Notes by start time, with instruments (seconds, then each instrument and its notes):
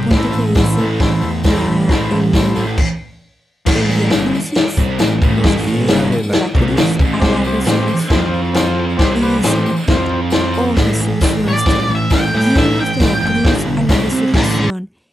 Already playing: transistor combo organ G5
0.10 picked electric bass A1, distorted electric guitar A2 E3 A3, kick, snare, open hi-hat
0.14 transistor combo organ E4 A4 C5
0.23 tambourine
0.32 picked electric bass A1, distorted electric guitar A2 E3, tambourine
0.55 picked electric bass A1, distorted electric guitar A2 E3, transistor combo organ E4, kick, snare, open hi-hat, tambourine
0.60 transistor combo organ A4 C5
0.67 tambourine
0.77 picked electric bass A1, distorted electric guitar A2 E3 A3, tambourine
1.00 picked electric bass A1, distorted electric guitar A2 E3, transistor combo organ E4 A4 C5, kick, snare, open hi-hat, tambourine
1.21 picked electric bass E2, distorted electric guitar A2 E3, tambourine
1.44 picked electric bass E2, distorted electric guitar A2 E3 A3, transistor combo organ E4 A4, kick, snare, open hi-hat, tambourine
1.48 transistor combo organ C5
1.56 tambourine
1.67 picked electric bass A1, distorted electric guitar A2 E3, tambourine
1.88 picked electric bass A1, distorted electric guitar A2 E3 A3, transistor combo organ E4 A4 C5, kick, snare, open hi-hat, tambourine
2.00 tambourine
2.11 picked electric bass A1, distorted electric guitar A2 E3
2.23 tambourine
2.33 picked electric bass A1, distorted electric guitar A2 E3, transistor combo organ E4 A4 C5, kick, snare, open hi-hat, tambourine
2.55 picked electric bass A1, distorted electric guitar A2 E3 A3, tambourine
2.68 tambourine
2.78 kick, crash
3.66 picked electric bass A1, distorted electric guitar A2 E3 A3, kick, snare, crash
3.80 tambourine
3.91 tambourine
4.01 tambourine
4.10 picked electric bass G1, distorted electric guitar G2 D3 G3, snare, tambourine, crash
4.35 tambourine
4.46 tambourine
4.55 snare, tambourine, crash
4.66 tambourine
4.77 picked electric bass C2, distorted electric guitar C3 G3 C4, kick, tambourine
4.89 tambourine
4.99 picked electric bass A1, distorted electric guitar A2 E3, snare, tambourine, crash
5.11 tambourine
5.22 picked electric bass A1, distorted electric guitar A2 E3 A3, kick, tambourine
5.33 tambourine
5.44 picked electric bass A1, distorted electric guitar A2 E3 A3, kick, snare, crash
5.57 tambourine
5.68 tambourine
5.79 tambourine
5.87 picked electric bass G1, distorted electric guitar G2 D3 G3, snare, tambourine, crash
6.12 tambourine
6.23 tambourine
6.33 snare, crash
6.46 tambourine
6.55 picked electric bass C2, distorted electric guitar C3 G3 C4, kick, tambourine
6.68 tambourine
6.77 picked electric bass A1, distorted electric guitar A2 E3, snare, tambourine, crash
6.91 tambourine
6.99 picked electric bass A1, distorted electric guitar A2 E3 A3, kick, tambourine
7.12 tambourine
7.20 picked electric bass C2, distorted electric guitar C3 G3 C4, transistor combo organ C4 G4 C5, kick, snare, crash
7.24 tambourine
7.34 tambourine
7.44 transistor combo organ C4 G4 C5, tambourine
7.55 tambourine
7.65 picked electric bass A1, distorted electric guitar A2 E3 A3, transistor combo organ C4, snare, tambourine, crash
7.69 transistor combo organ G4 C5
7.88 tambourine
7.99 tambourine
8.08 picked electric bass F2, distorted electric guitar F3 C4, transistor combo organ C4 F4 C5, kick, snare, tambourine, crash
8.12 distorted electric guitar F4
8.22 tambourine
8.33 tambourine
8.45 tambourine
8.53 transistor combo organ C4 F4 C5, snare, tambourine, crash
8.66 tambourine
8.90 tambourine
8.97 picked electric bass C2, distorted electric guitar C3 G3 C4, transistor combo organ C4 G4 C5, kick, snare, crash
9.01 tambourine
9.12 tambourine
9.22 transistor combo organ C4 G4 B4, tambourine
9.33 tambourine
9.42 picked electric bass A1, distorted electric guitar A2 E3 A3, transistor combo organ C4 G4, snare, tambourine, crash
9.47 transistor combo organ C5
9.66 tambourine
9.76 tambourine
9.87 picked electric bass F2, distorted electric guitar F3 C4 F4, transistor combo organ C4 F4 C5, kick, snare, tambourine, crash
9.99 tambourine
10.30 transistor combo organ C4, snare, tambourine, crash
10.34 transistor combo organ F4 C5
10.43 tambourine
10.54 tambourine
10.65 tambourine
10.76 picked electric bass A1, distorted electric guitar A2 E3 A3, kick, snare, open hi-hat
11.01 distorted electric guitar A2 E3
11.21 picked electric bass A1, distorted electric guitar A2 E3, kick, snare, open hi-hat, tambourine
11.43 picked electric bass A1, distorted electric guitar A2 E3
11.48 lead electric guitar D5
11.66 picked electric bass A1, distorted electric guitar A2 E3, kick, snare, open hi-hat
11.88 picked electric bass A1, distorted electric guitar A2 E3
11.95 lead electric guitar E5
12.10 picked electric bass A1, distorted electric guitar A2 E3, lead electric guitar G5, kick, snare, open hi-hat, tambourine
12.33 distorted electric guitar A2 E3 A3, picked electric bass A2
12.38 lead electric guitar G5
12.55 picked electric bass A1, distorted electric guitar A2 E3 A3, lead electric guitar E5, kick, snare, open hi-hat
12.77 distorted electric guitar A2 E3, lead electric guitar G5
13.00 picked electric bass A1, distorted electric guitar A2 E3, kick, snare, open hi-hat, tambourine
13.21 picked electric bass F#1, distorted electric guitar A2 E3
13.26 lead electric guitar G5
13.44 picked electric bass G1, distorted electric guitar G2 D3 G3, kick, snare, open hi-hat
13.66 picked electric bass B1, distorted electric guitar G2 D3
13.89 picked electric bass C2, distorted electric guitar C3 G3 C4, kick, snare, open hi-hat, tambourine
14.11 picked electric bass C3, distorted electric guitar C3 G3 C4
14.34 picked electric bass A1, distorted electric guitar A2 E3 A3, lead electric guitar A4 D5, kick, snare, crash
14.58 distorted electric guitar A2 E3, lead electric guitar A4 D5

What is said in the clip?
punto que dice, la, el, el Via Crucis nos, guía, de la, cruz a la resurrección. Y dice, Oh Jesús nuestro, guíanos de la cruz a la resurrección